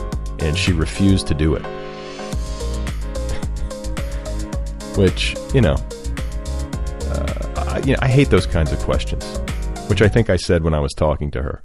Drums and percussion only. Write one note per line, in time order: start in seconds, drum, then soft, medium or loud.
0.12 kick loud
0.12 closed hi-hat medium
0.26 closed hi-hat medium
0.40 open hi-hat medium
0.54 closed hi-hat medium
0.67 kick loud
0.67 clap loud
0.67 closed hi-hat medium
0.81 closed hi-hat soft
0.95 open hi-hat medium
1.09 closed hi-hat medium
2.33 kick loud
2.33 closed hi-hat medium
2.33 crash loud
2.33 shaker medium
2.46 closed hi-hat medium
2.46 shaker soft
2.60 open hi-hat medium
2.60 shaker medium
2.74 closed hi-hat medium
2.74 shaker medium
2.88 kick loud
2.88 clap loud
2.88 closed hi-hat medium
2.88 tambourine medium
2.88 shaker medium
3.01 closed hi-hat soft
3.01 shaker soft
3.15 open hi-hat medium
3.15 shaker medium
3.29 closed hi-hat medium
3.29 shaker medium
3.43 kick loud
3.43 closed hi-hat medium
3.43 shaker medium
3.56 closed hi-hat medium
3.56 shaker medium
3.71 open hi-hat medium
3.71 shaker medium
3.84 closed hi-hat soft
3.84 shaker medium
3.98 kick loud
3.98 clap loud
3.98 closed hi-hat medium
3.98 tambourine medium
3.98 shaker medium
4.12 closed hi-hat medium
4.12 shaker medium
4.26 open hi-hat medium
4.26 shaker medium
4.39 closed hi-hat soft
4.39 shaker medium
4.53 kick loud
4.53 closed hi-hat medium
4.53 shaker medium
4.67 closed hi-hat medium
4.67 shaker soft
4.80 open hi-hat medium
4.80 shaker medium
4.94 closed hi-hat medium
4.94 shaker medium
5.08 kick loud
5.08 clap loud
5.08 closed hi-hat medium
5.08 tambourine medium
5.08 shaker medium
5.22 closed hi-hat soft
5.22 shaker soft
5.35 open hi-hat medium
5.35 shaker medium
5.49 closed hi-hat medium
5.49 shaker medium
5.63 kick loud
5.63 closed hi-hat medium
5.63 shaker medium
5.77 closed hi-hat medium
5.77 shaker medium
5.91 open hi-hat medium
5.91 shaker medium
6.04 closed hi-hat soft
6.04 shaker medium
6.18 kick loud
6.18 clap loud
6.18 closed hi-hat medium
6.18 tambourine medium
6.18 shaker medium
6.32 closed hi-hat medium
6.32 shaker medium
6.46 open hi-hat medium
6.46 shaker medium
6.59 closed hi-hat soft
6.59 shaker medium
6.73 kick loud
6.73 closed hi-hat medium
6.73 shaker medium
6.87 closed hi-hat medium
6.87 shaker medium
7.01 open hi-hat medium
7.01 shaker medium
7.14 closed hi-hat medium
7.14 shaker medium
7.28 kick loud
7.28 clap loud
7.28 closed hi-hat medium
7.28 tambourine medium
7.28 shaker medium
7.42 closed hi-hat medium
7.42 shaker medium
7.56 open hi-hat medium
7.56 shaker medium
7.70 closed hi-hat medium
7.70 shaker medium
7.83 kick loud
7.83 closed hi-hat medium
7.83 shaker medium
7.97 closed hi-hat medium
7.97 shaker medium
8.11 open hi-hat medium
8.11 shaker medium
8.25 closed hi-hat soft
8.25 shaker medium
8.38 kick loud
8.38 clap loud
8.38 closed hi-hat medium
8.38 tambourine medium
8.38 shaker medium
8.52 closed hi-hat medium
8.52 shaker medium
8.66 open hi-hat medium
8.66 shaker medium
8.80 closed hi-hat soft
8.80 shaker medium
8.93 kick loud
8.93 closed hi-hat medium
8.93 shaker medium
9.07 closed hi-hat medium
9.07 shaker medium
9.21 open hi-hat medium
9.21 shaker medium
9.35 closed hi-hat medium
9.35 shaker medium
9.48 kick loud
9.48 clap loud
9.48 closed hi-hat medium
9.48 tambourine medium
9.48 shaker medium
9.62 closed hi-hat soft
9.62 shaker soft
9.76 open hi-hat medium
9.76 shaker medium
9.90 closed hi-hat medium
9.90 shaker medium
10.03 kick loud
10.03 closed hi-hat medium
10.03 shaker medium
10.17 closed hi-hat medium
10.17 shaker medium